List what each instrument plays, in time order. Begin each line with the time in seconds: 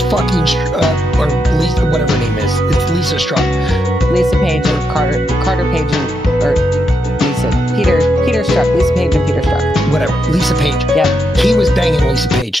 Already playing: fingered electric bass B1, mandolin B3, steel-string acoustic guitar F#4
0.00 steel-string acoustic guitar F#3 B3 D#4 B4, shaker
0.16 fingered electric bass B1, steel-string acoustic guitar B2 D#3 F#3 B3 D#4 G#4 B4, mandolin B3 F#5, shaker
0.32 shaker
0.48 steel-string acoustic guitar F#3 B3 D#4 B4, mandolin B4, shaker
0.66 shaker
0.80 fingered electric bass F#1, steel-string acoustic guitar B2 D#3 F#3 B3 D#4 F#4 B4, mandolin D#4, snare, shaker
0.98 shaker
1.12 fingered electric bass B1, steel-string acoustic guitar F#3 B3 D#4 F#4 B4, mandolin B4, kick, shaker
1.28 steel-string acoustic guitar F#3 B3 D#4 B4, shaker
1.45 fingered electric bass B1, mandolin D#4, kick, shaker
1.60 steel-string acoustic guitar F#3 B3 D#4 B4, shaker
1.77 fingered electric bass A#1, mandolin F#5, kick, shaker
1.92 steel-string acoustic guitar F#3 B3 D#4 B4, shaker
2.08 fingered electric bass G#1, steel-string acoustic guitar B2 D#3 F#3 B3 D#4 B4, mandolin B4, snare, shaker
2.25 shaker
2.39 fingered electric bass F#1, steel-string acoustic guitar F#3 C#4 F#4 B4, mandolin B3, shaker
2.55 steel-string acoustic guitar C#4 F#4 B4, shaker
2.71 steel-string acoustic guitar F#3 C#4 F#4 B4, mandolin B3 F#5, kick, shaker
2.87 shaker
3.03 steel-string acoustic guitar F#3 C#4 F#4 B4, mandolin C#5, shaker
3.21 shaker
3.36 fingered electric bass C#2, steel-string acoustic guitar F#3 C#4 F#4 B4, mandolin F#4, snare, shaker
3.53 shaker
3.68 fingered electric bass F#2, steel-string acoustic guitar F#3 C#4 F#4 A#4 B4, mandolin C#5, kick, shaker
3.84 steel-string acoustic guitar C#4 F#4 B4, shaker
4.01 fingered electric bass B1, mandolin F#4, steel-string acoustic guitar B4, kick, shaker
4.16 steel-string acoustic guitar C#4 F#4 B4, shaker
4.33 fingered electric bass C#2, steel-string acoustic guitar B4, mandolin F#5, kick
4.49 steel-string acoustic guitar C#4 F#4 B4, shaker
4.64 fingered electric bass B1, steel-string acoustic guitar F#3 C#4 F#4 B4, mandolin C#5, snare, shaker
4.81 shaker
4.96 fingered electric bass A#1, steel-string acoustic guitar F#3 C#4 F#4 B4, mandolin F#5, shaker
5.12 steel-string acoustic guitar C#4 F#4 B4, shaker
5.28 fingered electric bass B1, steel-string acoustic guitar B2 D#3 F#3 B3 D#4 A4, mandolin B3 F#5, shaker
5.44 snare, shaker
5.60 steel-string acoustic guitar F#3 B3 D#4 A4, mandolin A4
5.77 shaker
5.92 fingered electric bass F#1, steel-string acoustic guitar B2 D#3 F#3 B3 D#4 A4, mandolin D#4, snare, shaker
6.08 shaker
6.23 fingered electric bass A1, steel-string acoustic guitar F#3 B3 D#4 A4 B4, mandolin A4, kick
6.39 steel-string acoustic guitar F#3 B3 D#4 A4, shaker
6.56 fingered electric bass F#1, mandolin D#4, kick, shaker
6.71 steel-string acoustic guitar F#3 B3 D#4 A4, shaker
6.88 fingered electric bass B1, mandolin F#5, kick, shaker
7.03 steel-string acoustic guitar F#3 B3 D#4 A4, shaker
7.19 steel-string acoustic guitar B2 D#3 F#3 B3 D#4 A4, mandolin A4, muted fingered electric bass stroke, snare, shaker
7.37 fingered electric bass B1, shaker
7.51 fingered electric bass B2, steel-string acoustic guitar F#3 B3 D#4 A4, mandolin F#5, kick, shaker
7.67 steel-string acoustic guitar F#3 B3 D#4 A4, shaker
7.84 fingered electric bass E1, steel-string acoustic guitar E3 G#3 C#4 G#4 B4, mandolin B3 G#5, kick, shaker
8.00 snare, shaker
8.15 steel-string acoustic guitar G#3 C#4 G#4 B4 C#5, mandolin C#5
8.33 shaker
8.47 fingered electric bass B1, steel-string acoustic guitar E3 G#3 C#4 G#4 B4, mandolin E4, snare, shaker
8.51 steel-string acoustic guitar B4
8.64 shaker
8.79 fingered electric bass E1, steel-string acoustic guitar G#3 C#4 G#4 B4, mandolin C#5, kick, shaker
8.94 steel-string acoustic guitar C#4 G#4 B4, shaker
9.11 fingered electric bass F#1, mandolin E4, steel-string acoustic guitar G#4, kick, shaker
9.26 steel-string acoustic guitar C#4 G#4 B4, shaker
9.44 fingered electric bass E1, steel-string acoustic guitar G#4, mandolin G#5, kick
9.58 steel-string acoustic guitar C#4 G#4 B4, shaker
9.74 fingered electric bass G#1, steel-string acoustic guitar E3 G#3 C#4 G#4 B4, mandolin C#5, snare, shaker
9.92 shaker
10.07 fingered electric bass B1, steel-string acoustic guitar F#3 B3 D#4 B4 D#5, mandolin B3, shaker
10.23 steel-string acoustic guitar F#3 B3 D#4 B4, shaker
10.38 fingered electric bass B1, steel-string acoustic guitar B2 D#3 F#3 B3 D#4 B4, mandolin B3 F#5, shaker
10.55 snare, shaker
10.70 steel-string acoustic guitar F#3 B3 D#4 B4, mandolin B4, shaker
10.88 steel-string acoustic guitar C#5, shaker
11.02 fingered electric bass F#1, steel-string acoustic guitar B2 D#3 F#3 B3 D#4 B4, mandolin D#4, snare, shaker
11.20 shaker
11.34 fingered electric bass B1, steel-string acoustic guitar F#3 B3 D#4 B4, kick, shaker
11.49 steel-string acoustic guitar F#3 B3 D#4 B4, shaker
11.67 fingered electric bass B1, mandolin D#4, steel-string acoustic guitar B4, kick, shaker
11.81 steel-string acoustic guitar F#3 B3 D#4 B4, shaker
11.99 fingered electric bass A#1, steel-string acoustic guitar A#4, mandolin F#5, kick, shaker
12.14 steel-string acoustic guitar F#3 B3 D#4 B4, shaker
12.30 fingered electric bass G#1, steel-string acoustic guitar B2 D#3 F#3 B3 D#4 F#4 B4, mandolin B4, snare, shaker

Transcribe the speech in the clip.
fucking, uh, or Lisa, whatever her name is, it's Lisa Strzok. Lisa Page and Carter Carter Page and or Lisa Peter Peter Strzok Lisa Page and Peter Strzok. Whatever. Lisa Page. Yep. He was banging Lisa Page